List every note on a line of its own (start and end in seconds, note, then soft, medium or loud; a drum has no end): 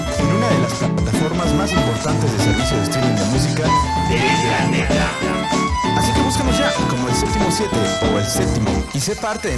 0.06 0.24 D5 medium
0.06 snare soft
0.18 0.69 A1 loud
0.18 0.39 E3 medium
0.18 0.39 G3 medium
0.18 0.39 C#4 medium
0.18 0.40 E4 medium
0.18 0.40 A4 medium
0.18 0.83 C#5 loud
0.18 brush sweep soft
0.18 kick soft
0.18 snare soft
0.50 0.61 E3 medium
0.50 0.61 G3 medium
0.50 0.62 C#4 medium
0.50 0.62 E4 medium
0.50 0.62 A4 medium
0.50 kick soft
0.50 snare medium
0.50 hi-hat pedal medium
0.70 snare soft
0.81 1.32 E1 medium
0.81 1.02 E3 medium
0.81 1.02 G3 medium
0.81 1.02 C#4 medium
0.81 1.02 E4 medium
0.81 1.03 A4 medium
0.81 brush sweep soft
0.81 kick soft
0.81 snare soft
1.13 1.24 E3 medium
1.13 1.24 G3 medium
1.13 1.25 C#4 medium
1.13 1.25 E4 medium
1.13 1.25 A4 medium
1.13 1.33 F#5 medium
1.13 kick soft
1.13 snare medium
1.13 hi-hat pedal medium
1.33 1.63 E5 medium
1.33 snare soft
1.45 1.95 D2 loud
1.45 1.65 D3 medium
1.45 1.65 A3 medium
1.45 1.65 D4 medium
1.45 1.65 E4 medium
1.45 1.65 A4 medium
1.45 brush sweep medium
1.45 kick soft
1.45 snare soft
1.65 1.94 E5 medium
1.76 1.87 D3 medium
1.76 1.87 A3 medium
1.76 1.88 D4 medium
1.76 1.88 E4 medium
1.76 1.88 A4 medium
1.76 kick soft
1.76 snare medium
1.76 hi-hat pedal medium
1.96 snare soft
2.07 2.58 A1 medium
2.07 2.28 D3 medium
2.07 2.28 A3 medium
2.07 2.28 D4 medium
2.07 2.28 E4 medium
2.07 2.28 A4 medium
2.07 brush sweep soft
2.07 kick soft
2.07 snare soft
2.27 snare soft
2.39 2.50 D3 medium
2.39 2.50 A3 medium
2.39 2.50 D4 medium
2.39 2.50 E4 medium
2.39 2.50 A4 medium
2.39 2.61 F#5 loud
2.39 kick soft
2.39 snare medium
2.39 hi-hat pedal medium
2.58 2.89 E5 medium
2.58 snare soft
2.70 3.21 E2 loud
2.70 2.91 E3 medium
2.70 2.91 B3 medium
2.70 2.91 D4 medium
2.70 2.91 G4 medium
2.70 brush sweep soft
2.70 kick soft
2.70 snare soft
2.90 3.19 E5 loud
3.01 3.13 E3 medium
3.01 3.13 B3 medium
3.01 3.13 D4 medium
3.01 3.13 G4 medium
3.01 kick soft
3.01 snare medium
3.01 hi-hat pedal medium
3.21 snare soft
3.33 3.83 B1 medium
3.33 3.53 E3 medium
3.33 3.53 B3 medium
3.33 3.53 D4 medium
3.33 3.54 G4 medium
3.33 brush sweep soft
3.33 kick soft
3.33 snare soft
3.64 3.75 E3 medium
3.64 3.75 B3 medium
3.64 3.76 D4 medium
3.64 3.76 G4 medium
3.64 3.84 B5 loud
3.64 kick soft
3.64 snare medium
3.64 hi-hat pedal medium
3.83 4.14 A5 medium
3.83 snare soft
3.96 4.46 A1 loud
3.96 4.16 E3 medium
3.96 4.16 G3 medium
3.96 4.16 C#4 medium
3.96 4.16 E4 medium
3.96 4.17 A4 medium
3.96 brush sweep medium
3.96 kick soft
3.96 snare soft
4.16 4.45 A5 loud
4.26 4.38 E3 medium
4.26 4.38 G3 medium
4.26 4.38 C#4 medium
4.26 4.38 E4 medium
4.26 4.38 A4 medium
4.26 kick soft
4.26 snare medium
4.26 hi-hat pedal medium
4.46 snare soft
4.58 5.08 E1 medium
4.58 4.79 E3 medium
4.58 4.79 G3 medium
4.58 4.79 C#4 medium
4.58 4.79 E4 medium
4.58 4.79 A4 medium
4.58 brush sweep soft
4.58 kick soft
4.58 snare soft
4.90 5.01 E3 medium
4.90 5.01 G3 medium
4.90 5.01 C#4 medium
4.90 5.01 E4 medium
4.90 5.01 A4 medium
4.90 5.08 D5 medium
4.90 kick soft
4.90 snare medium
4.90 hi-hat pedal medium
5.09 5.24 C5 medium
5.09 snare soft
5.21 5.71 D2 loud
5.21 5.42 D3 medium
5.21 5.42 F#3 medium
5.21 5.42 A3 medium
5.21 5.42 C#4 medium
5.21 5.42 F#4 medium
5.21 5.34 C#5 medium
5.21 brush sweep soft
5.21 kick soft
5.21 snare soft
5.33 5.44 E5 medium
5.43 5.55 A5 medium
5.52 5.63 D3 medium
5.52 5.64 F#3 medium
5.52 5.64 A3 medium
5.52 5.64 C#4 medium
5.52 5.64 F#4 medium
5.52 5.70 C#6 loud
5.52 kick soft
5.52 snare medium
5.52 hi-hat pedal medium
5.71 5.86 B5 medium
5.83 6.34 A1 medium
5.83 6.05 D3 medium
5.83 6.05 F#3 medium
5.83 6.05 A3 medium
5.83 6.05 C#4 medium
5.83 6.05 F#4 medium
5.83 6.41 A5 loud
5.83 snare medium
6.03 snare medium
6.15 6.26 D3 medium
6.15 6.27 F#3 medium
6.15 6.27 A3 medium
6.15 6.27 C#4 medium
6.15 6.27 F#4 medium
6.15 snare medium
6.15 hi-hat pedal medium
6.35 floor tom medium
6.46 6.77 D2 medium
6.46 6.67 D3 medium
6.46 6.67 F#3 medium
6.46 6.67 A3 medium
6.46 6.67 E4 medium
6.46 6.67 F#4 medium
6.46 6.66 E5 loud
6.46 brush sweep soft
6.46 kick medium
6.46 snare soft
6.46 crash medium
6.64 6.77 D5 loud
6.75 7.08 B1 medium
6.75 6.89 D3 medium
6.75 6.89 F#3 medium
6.75 6.89 A3 medium
6.75 6.89 E4 medium
6.75 6.89 F#4 medium
6.75 7.07 B4 medium
6.75 kick soft
6.75 snare medium
6.75 hi-hat pedal medium
6.97 snare soft
7.07 7.39 A1 medium
7.07 7.29 D3 medium
7.07 7.30 F#3 medium
7.07 7.30 A3 medium
7.07 7.30 E4 medium
7.07 7.30 F#4 medium
7.07 7.26 A4 medium
7.07 brush sweep soft
7.07 kick soft
7.07 snare soft
7.27 7.61 A4 loud
7.40 7.71 F#1 medium
7.40 7.51 D3 medium
7.40 7.52 F#3 medium
7.40 7.52 A3 medium
7.40 7.52 E4 medium
7.40 7.52 F#4 medium
7.40 kick soft
7.40 snare medium
7.40 hi-hat pedal medium
7.60 7.73 B4 medium
7.60 snare soft
7.71 8.02 G1 medium
7.71 7.92 D3 medium
7.71 7.92 G3 medium
7.71 7.92 A#3 medium
7.71 7.92 E4 medium
7.71 7.93 G4 medium
7.71 8.35 E5 loud
7.71 brush sweep soft
7.71 kick soft
7.71 snare soft
8.03 8.34 A1 medium
8.03 8.14 D3 medium
8.03 8.14 G3 medium
8.03 8.15 A#3 medium
8.03 8.15 E4 medium
8.03 8.15 G4 medium
8.03 kick soft
8.03 snare medium
8.03 hi-hat pedal medium
8.23 snare soft
8.34 8.65 A#1 medium
8.34 8.55 D3 medium
8.34 8.55 G3 medium
8.34 8.55 A#3 medium
8.34 8.55 E4 medium
8.34 8.55 G4 medium
8.34 brush sweep medium
8.34 kick soft
8.34 snare soft
8.65 8.91 D2 medium
8.65 8.77 D3 medium
8.65 8.77 G3 medium
8.65 8.77 A#3 medium
8.65 8.77 E4 medium
8.65 8.77 G4 medium
8.65 kick soft
8.65 snare medium
8.65 hi-hat pedal medium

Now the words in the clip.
en una de las plataformas más importantes de servicio de streaming de música del planeta. Así que búscanos ya como el séptimo 7 o el séptimo y sé parte de